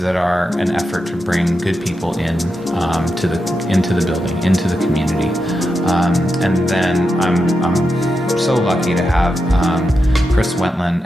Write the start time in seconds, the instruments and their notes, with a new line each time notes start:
0.49 synth keys G#3 C#4, synth drone G#3 A#3 F4 A#4, shaker
0.53 synth keys F4
0.66 shaker
0.79 shaker
0.93 shaker
1.06 shaker
1.20 shaker
1.30 synth keys G#3 C#4, shaker
1.34 synth keys F4
1.47 shaker
1.59 shaker
1.73 shaker
1.86 shaker
2.00 shaker
2.13 shaker
2.27 shaker
2.40 shaker
2.54 shaker
2.65 synth keys G#3 C#4 F4, shaker
2.80 shaker
2.93 shaker
3.07 shaker
3.20 shaker
3.34 shaker
3.44 synth keys G#3 C#4 F4, shaker
3.61 shaker
3.74 shaker
3.88 shaker
4.01 shaker
4.15 shaker
4.28 shaker
4.41 shaker
4.54 shaker
4.68 shaker
4.78 synth keys G#3 C#4, steel tongue drum D#4, shaker
4.82 synth keys F4
4.94 steel tongue drum F4, shaker
5.08 shaker
5.21 steel tongue drum D#4, shaker
5.35 shaker
5.47 steel tongue drum F3, shaker
5.58 synth keys G#3 F4, steel tongue drum C4, shaker
5.75 shaker
5.87 steel tongue drum D#4, shaker
6.02 shaker
6.14 steel tongue drum C3, shaker
6.29 shaker
6.40 steel tongue drum D#4, shaker
6.54 steel tongue drum F4, shaker
6.68 shaker
6.81 steel tongue drum D#4, shaker
6.93 synth keys G#3 C#4 F4, shaker
7.08 steel tongue drum F3, shaker
7.21 steel tongue drum C4, shaker
7.36 shaker
7.47 steel tongue drum D#4, shaker
7.63 shaker
7.73 steel tongue drum C3, synth keys G#3 F4, shaker
7.89 shaker
8.01 steel tongue drum D#4, shaker
8.15 steel tongue drum F4, shaker
8.26 synth keys G#3 C#5, shaker
8.30 synth keys A#4
8.42 steel tongue drum D#4, shaker
8.56 shaker
8.69 steel tongue drum F3, shaker
8.81 steel tongue drum C4, shaker
8.97 shaker
9.08 sub bass A#1, synth drone F3 G#3 A#3 F4, kick, shaker
9.22 steel tongue drum F3, shaker
9.35 steel tongue drum C4, shaker
9.49 sub bass G#1, shaker
9.62 steel tongue drum D#4, shaker
9.77 shaker
9.89 sub bass A#1, steel tongue drum C3, kick, shaker
10.03 shaker
10.15 steel tongue drum D#4, snare, shaker
10.30 sub bass A#1, steel tongue drum F4, shaker
10.43 shaker
10.57 steel tongue drum D#4, shaker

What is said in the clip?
that are an effort to bring good people in um, to the into the building, into the community, um, and then I'm I'm so lucky to have um, Chris Wentland